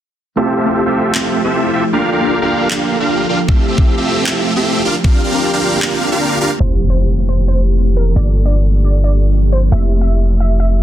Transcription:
0.36 F3 A3 C4 E4 F4 G4 A4 E5
0.56 C4 F4 G4 A4 E5
0.64 A3 C4 E4
0.68 G4
0.86 C4 F4 G4 A4 E5
1.15 C4 F4 G4 A4 E5, clap
1.44 C4 F4 G4 A4 E5
1.73 C4 F4 G4 A4 E5
1.92 A#3 D4 F4 G4 A4 A#4 F5
2.12 D4 F4 G4 A#4 F5
2.20 A#3 D4 F4
2.24 A4
2.42 D4 F4 G4 A#4 F5
2.71 D4 F4 G4 A#4 F5, clap
3.00 D4 F4 G4 A#4 F5
3.29 D4 F4 G4 A#4 F5
3.47 F3 A3 C4 E4 F4 G4 A4 E5, kick
3.68 C4 F4 G4 A4 E5
3.76 A3 C4 E4, kick
3.80 G4
3.97 C4 F4 G4 A4 E5
4.26 C4 F4 G4 A4 E5, clap
4.56 C4 F4 G4 A4 E5
4.85 D3 A#3 D4 F4 G4 A#4 F5
5.03 C4 D4 F4 G4 A#4 F5, kick
5.24 D4 F4 G4 A#4 F5
5.32 C4 D4 F4 G4
5.53 D4 F4 G4 A#4 F5
5.82 D4 F4 G4 A#4 F5, clap
6.12 D4 F4 G4 A#4 F5
6.41 D4 F4 G4 A#4 F5
6.58 F1 E3 A3 C4 E4 G4 C5, closed hi-hat, impact
6.62 G4
6.80 closed hi-hat
6.90 C5
6.99 closed hi-hat
7.09 closed hi-hat
7.14 closed hi-hat
7.19 closed hi-hat
7.22 closed hi-hat
7.25 C5, closed hi-hat
7.38 closed hi-hat
7.48 C5
7.58 closed hi-hat
7.77 closed hi-hat
7.97 A#4, closed hi-hat
8.00 closed hi-hat
8.03 closed hi-hat
8.14 G1 F3 A#3 D4 F4 D5, closed hi-hat
8.18 A4
8.35 closed hi-hat
8.45 D5
8.55 closed hi-hat
8.65 closed hi-hat
8.70 closed hi-hat
8.75 closed hi-hat
8.78 closed hi-hat
8.81 D5, closed hi-hat
8.94 closed hi-hat
9.04 D5
9.13 closed hi-hat
9.33 closed hi-hat
9.52 C5, closed hi-hat
9.56 closed hi-hat
9.59 closed hi-hat
9.70 F1 E3 A3 C4 E4 G4 E5, closed hi-hat
9.91 closed hi-hat
10.01 E5
10.11 closed hi-hat
10.21 closed hi-hat
10.26 closed hi-hat
10.30 closed hi-hat
10.34 closed hi-hat
10.37 E5, closed hi-hat
10.50 closed hi-hat
10.60 E5
10.69 closed hi-hat

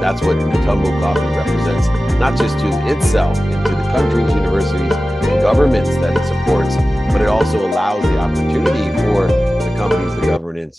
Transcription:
Already playing: A#1 A#3 D4 D#4 F4 G4 C5 D#5 C6 D6
0.09 shaker
0.21 D#2 A#3 D4 D#4 F4 G4 A#4, shaker
0.40 shaker
0.50 D2 A#3 C4 D4 F4 G4 A#4 D5 A#5, kick, shaker
0.55 G4
0.71 shaker
0.85 shaker
1.02 shaker
1.16 D5, cross-stick, shaker
1.33 shaker
1.45 A1 A#3 C4 D4 F4 G4 A#4, shaker
1.64 shaker
1.78 kick, shaker
1.94 cross-stick, shaker
2.07 A#3 C4 D4 F4, kick, shaker
2.12 G4
2.27 shaker
2.40 D2 D5, cross-stick, shaker
2.58 shaker
2.72 F5, shaker
2.89 shaker
3.01 G1 G3 A#3 D4 F4 F5, kick, shaker
3.05 F4 A4
3.21 shaker
3.35 shaker
3.52 shaker
3.65 cross-stick, shaker
3.83 shaker
3.95 D2 G3 A#3 F4 A4 A#4, shaker
4.00 A5
4.15 shaker
4.28 A#4 F5, kick, shaker
4.46 shaker
4.59 A#4, shaker
4.77 shaker
4.90 D5, cross-stick, shaker
5.09 shaker
5.21 G1 G3 A#3 D4 F4 G4 A4 C5, shaker
5.40 shaker
5.51 F1 A#3 C4 D#4 F4 A#5, kick, shaker
5.56 G4
5.71 shaker
5.85 shaker
6.02 shaker
6.16 C5, cross-stick, shaker
6.33 shaker
6.46 C2 A#3 C4 D#4 F4 G4 A#4, shaker
6.65 shaker
6.79 kick, shaker
6.96 shaker
7.08 A#3 C4 D#4 F4, kick, shaker
7.13 G4
7.27 shaker
7.40 D#2 C5, cross-stick, shaker
7.58 shaker
7.72 D#5, shaker
7.90 shaker
8.01 D#2 A#3 D4 D#4 F4 G4 A#4 D6, kick, shaker
8.06 G4
8.21 shaker
8.35 shaker
8.52 shaker
8.66 D5, cross-stick, shaker
8.84 shaker
8.94 A#1 A#3 D4 D#4 D5, shaker
8.98 F4 G4
9.15 shaker
9.28 C5 G5, kick, shaker
9.46 shaker
9.59 A#4 D5, shaker
9.77 shaker
9.85 A#4
9.91 A4 D#5, cross-stick, shaker
10.09 shaker
10.21 D#2 A#3 D4 D#4 F4 G4 A#4, shaker

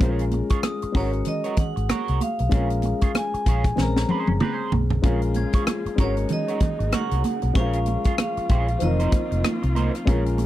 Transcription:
0.00 A#1 G#3 C#4 F4 G#4 A#4 C#5, kick, closed hi-hat, muted conga
0.19 closed hi-hat
0.31 muted clean electric guitar stroke, closed hi-hat, muted conga
0.49 F4 G#4 C#5, kick, closed hi-hat
0.63 D#6, cross-stick, closed hi-hat, high conga
0.82 muted clean electric guitar stroke, muted fingered electric bass stroke, closed hi-hat
0.92 G#1 G#3 C#4 F#4 A#4, kick, open hi-hat
0.96 F#4 A#4 C#5
1.13 muted clean electric guitar stroke, closed hi-hat
1.25 D#5, muted clean electric guitar stroke, closed hi-hat, low conga
1.44 F#4 A#4 C#5, closed hi-hat
1.57 F#5, muted fingered electric bass stroke, kick, closed hi-hat, low conga
1.76 G#1, muted clean electric guitar stroke, closed hi-hat
1.89 F#4 A#4 C#5, cross-stick, closed hi-hat, high conga
2.08 C2, closed hi-hat
2.20 F5, muted clean electric guitar stroke, closed hi-hat, high conga
2.39 B1, muted clean electric guitar stroke, closed hi-hat
2.49 A#1 G#3 C#4 F4, kick, closed hi-hat, muted conga
2.53 G#4 A#4 C#5
2.70 closed hi-hat
2.82 muted clean electric guitar stroke, closed hi-hat, muted conga
3.01 F4 G#4 C#5, kick, closed hi-hat
3.15 G#5, muted clean electric guitar stroke, cross-stick, closed hi-hat, high conga
3.34 muted clean electric guitar stroke, muted fingered electric bass stroke, closed hi-hat
3.46 A#1 F4 G#4 C#5, kick, closed hi-hat
3.64 kick, closed hi-hat
3.76 A#1 G#3 C4 A#5, muted clean electric guitar stroke, snare, low conga
3.80 C#4 A#4
3.96 muted clean electric guitar stroke, snare
4.09 C#4 G#4 C5, muted fingered electric bass stroke, high tom, muted conga
4.27 F#1, muted clean electric guitar stroke, high tom
4.40 C4 G4 B4, mid tom, high conga
4.53 C#4 G#4 C5
4.72 B1, muted clean electric guitar stroke, floor tom, high conga
4.90 muted clean electric guitar stroke, floor tom
5.02 A#1 C#3 F3 G#3 A#3 C#4 F4 G#4 A#4 C#5, kick, closed hi-hat, muted conga
5.22 closed hi-hat
5.34 G#6, muted clean electric guitar stroke, closed hi-hat, muted conga
5.53 F4 G#4 C#5, kick, closed hi-hat
5.67 muted clean electric guitar stroke, cross-stick, closed hi-hat, high conga
5.86 muted fingered electric bass stroke, muted clean electric guitar stroke, closed hi-hat
5.96 G#1 C#3 F#3 G#3 C#4 D#4 F#4 A#4, kick, cross-stick, closed hi-hat
6.00 F#4 A#4 C#5
6.17 closed hi-hat
6.29 D#5, muted clean electric guitar stroke, closed hi-hat, low conga
6.48 F#4 A#4 C#5, closed hi-hat
6.60 muted fingered electric bass stroke, muted clean electric guitar stroke, kick, closed hi-hat, muted conga, low conga
6.79 G#1, muted clean electric guitar stroke, closed hi-hat
6.92 F#4 A#4 C#5 F#5, cross-stick, closed hi-hat, high conga
7.11 C2, closed hi-hat
7.24 muted clean electric guitar stroke, closed hi-hat, high conga
7.42 B1, muted clean electric guitar stroke, closed hi-hat
7.53 A#1 F3 G#3 C#4 F4 G#4 C#5 C#6, kick, closed hi-hat, muted conga
7.57 F4 A#4 F5
7.73 closed hi-hat
7.86 muted clean electric guitar stroke, closed hi-hat, muted conga
8.04 F4 G#4 C#5, kick, closed hi-hat
8.18 F5, muted clean electric guitar stroke, cross-stick, closed hi-hat, high conga
8.37 muted fingered electric bass stroke, muted clean electric guitar stroke, closed hi-hat
8.49 A#1 F4 G#4 C#5, kick, closed hi-hat
8.68 muted clean electric guitar stroke, closed hi-hat
8.79 F1 D#3 F3 A#3 C4 D#4, muted clean electric guitar stroke, closed hi-hat, low conga
8.83 A#4 D#5
9.00 D#4 A#4 C5, closed hi-hat
9.12 muted clean electric guitar stroke, muted fingered electric bass stroke, kick, closed hi-hat, muted conga
9.31 F1, muted clean electric guitar stroke, closed hi-hat
9.44 muted fingered electric bass stroke, muted clean electric guitar stroke, cross-stick, closed hi-hat, high conga
9.63 C2, muted clean electric guitar stroke, closed hi-hat
9.75 D#4 A#4 C5, closed hi-hat, high conga
9.94 muted clean electric guitar stroke, cross-stick, closed hi-hat
10.05 A#1 C#3 F3 G#3 C#4 F4 G#4 A#4 C#5, kick, closed hi-hat, muted conga
10.26 closed hi-hat
10.38 muted clean electric guitar stroke, closed hi-hat, muted conga

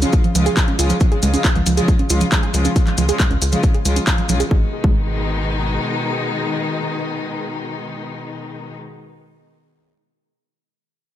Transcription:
0.02 C#3 F3 G#3 C#4 F4, closed hi-hat, maracas
0.12 F4, kick, closed hi-hat, maracas
0.24 F3, closed hi-hat
0.35 C#2 C#3 F3 G#3 F4, closed hi-hat, maracas
0.46 G#4, closed hi-hat, maracas
0.57 C#3 F3 G#3 F4, kick, clap, closed hi-hat, maracas
0.68 C#4, closed hi-hat
0.79 C#2 C#3 F3 G#3 F4, closed hi-hat, maracas
0.90 F3, closed hi-hat, maracas
1.00 C#3 F3 G#3 F4, kick, closed hi-hat, maracas
1.12 C#3 F3 G#3 F4 G#4, closed hi-hat
1.22 C#2 C#3 F3 G#3 F4, closed hi-hat, maracas
1.34 C#3 F3 G#3 C#4 F4, closed hi-hat, maracas
1.45 F4, kick, clap, closed hi-hat, maracas
1.55 C#2 F3, closed hi-hat
1.66 C#2 F3, closed hi-hat, maracas
1.77 C#3 F3 G#3 F4 G#4, closed hi-hat, maracas
1.88 G#3, kick, closed hi-hat, maracas
1.99 C#4, closed hi-hat
2.09 C#2 C#3 F3 G#3 F4, closed hi-hat, maracas
2.21 F3, closed hi-hat, maracas
2.32 C#3 F3 G#3 F4, kick, clap, closed hi-hat, maracas
2.43 G#4, closed hi-hat
2.54 C#2 C#3 F3 G#3 F4, closed hi-hat, maracas
2.65 C#4, closed hi-hat, maracas
2.76 C#3 F3 G#3 F4, kick, closed hi-hat, maracas
2.87 C#3 F3 G#3 F4, clap, closed hi-hat
2.98 C#2 C#3 F3 G#3 F4, closed hi-hat, maracas
3.09 C#3 F3 G#3 F4 G#4, closed hi-hat, maracas
3.19 G#3, kick, clap, closed hi-hat, maracas
3.31 C#2 C#4, closed hi-hat
3.42 C#2 F4, closed hi-hat, maracas
3.52 C#3 F3 G#3 F4, closed hi-hat, maracas
3.63 F3, kick, closed hi-hat, maracas
3.74 G#4, closed hi-hat
3.85 C#2 C#3 F3 G#3 F4, closed hi-hat, maracas
3.96 C#4, closed hi-hat, maracas
4.07 C#3 F3 G#3 F4, kick, clap, closed hi-hat, maracas
4.18 F3, closed hi-hat
4.29 B1 C#3 F3 G#3 F4, closed hi-hat, maracas
4.40 G#4, closed hi-hat, maracas
4.51 G#1 B2 D#3 G#3 D#4, kick
4.84 G#1 G#3, kick

